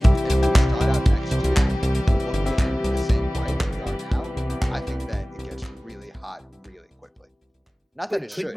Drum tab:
HH |xxxxx-xxx-xxxxxx|xxxxx-xxx-xxxxxx|xxxxx-xxx-xxxxxx|xxxxx-xxxxxxxxxx|
CP |----x-------x---|----x-------x---|----x-------x---|----x-------x---|
BD |o---o---o---o---|o---o---o---o---|o---o---o---o---|o---o---o---o---|